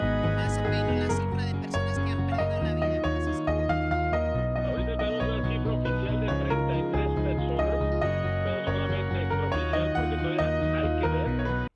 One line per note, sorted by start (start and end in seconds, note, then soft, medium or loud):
0.00 0.20 G#1 medium
0.00 1.10 G#2 medium
0.00 0.22 F#3 soft
0.00 0.87 B3 medium
0.00 0.22 B3 soft
0.00 0.23 D#4 soft
0.00 0.44 D#4 medium
0.00 1.06 F#4 medium
0.00 1.07 G#4 medium
0.00 1.09 G#4 medium
0.00 1.07 B4 medium
0.00 0.84 D#5 medium
0.00 1.09 F#5 medium
0.00 1.09 B5 medium
0.22 0.41 G#1 loud
0.22 0.45 G#2 medium
0.22 0.45 D#3 medium
0.22 0.45 F#3 medium
0.22 0.44 B3 medium
0.22 0.43 D#4 medium
0.22 0.66 G#4 medium
0.44 0.63 G#1 loud
0.44 0.65 F#3 medium
0.44 0.66 B3 medium
0.44 0.66 D#4 medium
0.44 1.15 D#4 medium
0.65 0.85 G#1 medium
0.65 0.88 D#3 medium
0.65 0.88 F#3 medium
0.65 0.87 B3 medium
0.65 0.86 D#4 medium
0.65 1.10 G#4 medium
0.65 1.14 G#4 medium
0.87 1.07 F1 medium
0.87 1.08 F#3 medium
0.87 1.09 B3 medium
0.87 1.14 B3 medium
0.87 1.10 D#4 medium
1.09 1.28 F#1 medium
1.09 1.31 F#2 medium
1.09 1.31 C#3 medium
1.09 1.31 F#3 medium
1.09 3.19 F#3 medium
1.09 1.31 A#3 medium
1.09 1.29 C#4 medium
1.09 1.71 A#4 medium
1.30 1.59 F#1 medium
1.30 1.52 F#3 soft
1.30 1.53 A#3 soft
1.30 1.53 C#4 soft
1.30 2.18 F#4 medium
1.53 1.75 C#3 medium
1.53 1.75 F#3 medium
1.53 1.74 A#3 medium
1.53 1.95 C#4 medium
1.53 1.73 C#4 medium
1.74 1.93 F#1 medium
1.74 1.96 F#3 soft
1.74 1.96 A#3 soft
1.74 1.96 C#4 soft
1.74 2.39 A#4 medium
1.74 2.34 C#5 medium
1.96 2.14 F#1 medium
1.96 2.18 F#2 medium
1.96 2.18 C#3 medium
1.96 2.18 F#3 medium
1.96 2.17 A#3 medium
1.96 2.66 C#4 medium
1.96 2.16 C#4 medium
2.17 2.36 F#1 medium
2.17 2.39 F#3 soft
2.17 2.39 A#3 soft
2.17 2.40 C#4 soft
2.17 3.05 F#4 medium
2.32 2.39 F5 medium
2.38 2.58 F#1 medium
2.38 2.61 C#3 medium
2.38 2.62 F#3 medium
2.38 2.61 A#3 soft
2.38 2.61 C#4 medium
2.38 2.66 A#4 medium
2.38 2.80 D#5 medium
2.61 2.97 D#2 medium
2.61 2.83 D#3 medium
2.61 2.82 F#3 soft
2.61 2.82 A#3 soft
2.61 2.83 F4 medium
2.82 3.05 D#3 medium
2.82 6.30 D#3 medium
2.82 3.05 F#3 medium
2.82 3.04 A#3 medium
2.82 3.03 F4 medium
2.82 3.05 D#5 medium
3.04 3.32 D#2 medium
3.04 3.25 F#3 soft
3.04 3.26 A#3 soft
3.04 3.16 D#4 medium
3.04 3.26 F4 soft
3.04 3.45 C#5 medium
3.16 3.91 F4 medium
3.26 3.48 D#3 medium
3.26 3.48 F#3 medium
3.26 3.47 A#3 medium
3.26 3.70 D#4 medium
3.26 3.46 F4 medium
3.47 3.66 D#2 medium
3.47 3.68 F#3 soft
3.47 3.69 A#3 soft
3.47 3.69 F4 medium
3.47 3.59 G#4 medium
3.47 3.70 D#5 medium
3.59 4.12 A#4 medium
3.69 3.87 D#2 medium
3.69 3.91 D#3 medium
3.69 3.92 F#3 medium
3.69 3.91 A#3 medium
3.69 4.79 D#4 medium
3.69 3.90 F4 medium
3.69 3.89 F5 loud
3.91 4.09 D#2 medium
3.91 4.12 F#3 soft
3.91 4.13 A#3 soft
3.91 4.39 F4 medium
3.91 4.14 F5 medium
4.12 4.31 D#2 medium
4.12 4.35 D#3 soft
4.12 4.35 F#3 soft
4.12 4.35 A#3 medium
4.12 4.35 F4 medium
4.12 4.39 A#4 medium
4.12 4.54 D#5 medium
4.34 4.70 B1 medium
4.34 4.56 B2 medium
4.34 4.56 F#3 soft
4.34 4.56 B3 soft
4.34 4.56 D#4 soft
4.56 4.78 B2 medium
4.56 6.30 B2 medium
4.56 4.79 F#3 medium
4.56 4.78 B3 medium
4.56 4.77 D#4 medium
4.56 4.96 D#5 medium
4.77 5.05 B1 medium
4.77 4.99 F#3 soft
4.77 5.00 B3 soft
4.77 5.00 D#4 medium
4.77 5.65 D#4 medium
4.99 5.21 B2 medium
4.99 5.22 F#3 medium
4.99 5.42 B3 medium
4.99 5.21 B3 medium
4.99 5.20 D#4 medium
4.99 5.22 D#5 medium
5.20 5.39 B1 medium
5.20 5.43 F#3 soft
5.20 5.43 B3 soft
5.20 5.43 D#4 soft
5.20 5.86 B4 medium
5.20 5.61 C#5 medium
5.43 5.61 B1 medium
5.43 5.65 B2 medium
5.43 5.65 F#3 medium
5.43 6.34 B3 medium
5.43 5.65 B3 medium
5.43 5.64 D#4 medium
5.65 5.83 B1 medium
5.65 5.86 F#3 soft
5.65 5.87 B3 soft
5.65 5.87 D#4 soft
5.65 6.07 D#4 medium
5.85 6.04 B1 medium
5.85 6.08 B2 soft
5.85 6.09 F#3 medium
5.85 6.08 B3 medium
5.85 6.07 D#4 medium
5.85 6.30 B4 medium
5.85 6.34 B4 medium
6.08 6.26 B1 medium
6.08 6.30 F#3 soft
6.08 6.30 B3 medium
6.08 6.30 D#4 soft
6.08 6.34 D#4 medium
6.28 6.48 C#2 medium
6.28 6.52 C#3 medium
6.28 8.03 C#3 medium
6.28 6.52 F3 medium
6.28 6.52 G#3 medium
6.28 6.50 D#4 medium
6.28 6.51 C#5 medium
6.50 6.78 C#2 medium
6.50 6.72 F3 soft
6.50 6.73 G#3 medium
6.50 6.73 D#4 soft
6.50 7.37 F4 medium
6.50 6.91 A#4 medium
6.73 6.95 C#3 medium
6.73 6.95 F3 medium
6.73 6.94 G#3 medium
6.73 7.16 D#4 medium
6.73 6.93 D#4 medium
6.94 7.12 C#2 medium
6.94 7.15 F3 soft
6.94 7.16 G#3 soft
6.94 7.16 D#4 soft
6.94 7.61 G#4 medium
6.94 7.58 G#4 medium
7.16 7.34 C#2 medium
7.16 7.38 C#3 medium
7.16 7.38 F3 medium
7.16 7.37 G#3 medium
7.16 7.80 D#4 medium
7.16 7.36 D#4 medium
7.37 7.55 C#2 medium
7.37 7.59 F3 soft
7.37 7.59 G#3 soft
7.37 7.59 D#4 soft
7.37 7.81 F4 medium
7.59 7.77 C#2 medium
7.59 7.81 C#3 soft
7.59 7.81 F3 medium
7.59 7.80 G#3 medium
7.59 7.79 D#4 medium
7.59 8.07 G#4 medium
7.59 7.99 D#5 medium
7.80 7.98 C#2 medium
7.80 8.02 F3 soft
7.80 8.02 G#3 soft
7.80 8.02 D#4 soft
7.80 7.92 D#4 medium
7.92 8.07 F4 medium
8.02 8.20 F#1 medium
8.02 8.24 F#2 medium
8.02 8.24 C#3 medium
8.02 8.24 F#3 medium
8.02 10.00 F#3 medium
8.02 8.24 A#3 medium
8.02 8.23 C#4 medium
8.02 9.50 F#4 medium
8.02 9.51 A#4 medium
8.02 9.51 C#5 medium
8.02 8.69 D#5 medium
8.24 8.51 F#1 medium
8.24 8.44 F#3 soft
8.24 8.45 A#3 soft
8.24 8.46 C#4 soft
8.24 9.10 F#4 medium
8.45 8.67 C#3 medium
8.45 8.67 F#3 medium
8.45 8.67 A#3 medium
8.45 8.88 C#4 medium
8.45 8.66 C#4 medium
8.67 8.85 F#1 loud
8.67 8.88 F#3 soft
8.67 8.88 A#3 soft
8.67 8.89 C#4 soft
8.67 9.31 A#4 medium
8.67 9.07 C#5 medium
8.88 9.07 F#1 medium
8.88 9.10 F#2 medium
8.88 9.11 C#3 medium
8.88 9.10 F#3 medium
8.88 9.10 A#3 medium
8.88 9.58 C#4 medium
8.88 9.09 C#4 medium
9.10 9.28 F#1 medium
9.10 9.30 F#3 soft
9.10 9.31 A#3 soft
9.10 9.32 C#4 medium
9.10 9.96 F#4 medium
9.30 9.50 F#1 medium
9.30 9.53 C#3 soft
9.30 9.54 F#3 medium
9.30 9.53 A#3 medium
9.30 9.53 C#4 medium
9.30 9.54 A#4 medium
9.30 9.58 A#4 medium
9.52 9.89 D#2 medium
9.52 9.75 D#3 medium
9.52 9.75 F#3 soft
9.52 9.75 A#3 soft
9.52 11.22 D#4 medium
9.52 9.75 F4 medium
9.52 11.23 F#4 medium
9.52 9.75 C#5 medium
9.52 11.23 D#5 medium
9.73 9.97 D#3 medium
9.73 11.68 D#3 medium
9.73 9.97 F#3 medium
9.73 9.97 A#3 medium
9.73 9.96 F4 medium
9.73 9.94 D#5 medium
9.95 10.24 D#2 medium
9.95 10.18 F#3 soft
9.95 10.18 A#3 soft
9.95 10.18 F4 soft
9.95 10.81 F4 medium
9.95 10.40 F#5 loud
10.18 10.40 D#3 medium
10.18 10.40 F#3 medium
10.18 10.40 A#3 medium
10.18 10.61 D#4 medium
10.18 10.39 F4 medium
10.38 10.58 D#2 medium
10.38 10.61 F#3 soft
10.38 10.61 A#3 soft
10.38 10.62 F4 medium
10.38 11.03 A#4 medium
10.38 11.06 D#5 loud
10.61 10.79 D#2 medium
10.61 10.83 D#3 medium
10.61 10.83 F#3 medium
10.61 10.82 A#3 medium
10.61 11.68 D#4 medium
10.61 10.81 F4 medium
10.83 11.01 D#2 medium
10.83 11.04 F#3 soft
10.83 11.05 A#3 soft
10.83 11.04 F4 medium
10.83 11.30 F4 medium
11.03 11.22 D#2 medium
11.03 11.26 D#3 soft
11.03 11.26 F#3 medium
11.03 11.27 A#3 medium
11.03 11.26 F4 soft
11.03 11.41 A#4 medium
11.03 11.30 A#4 medium
11.25 11.62 B1 medium
11.25 11.46 B2 medium
11.25 11.48 F#3 soft
11.25 11.48 B3 soft
11.25 11.68 D#4 medium
11.25 11.48 D#4 soft
11.25 11.68 F#4 medium
11.25 11.68 B4 medium
11.39 11.47 C#5 medium
11.45 11.68 B2 medium
11.45 11.68 F#3 medium
11.45 11.68 B3 medium
11.45 11.68 B4 medium
11.49 11.68 D#4 medium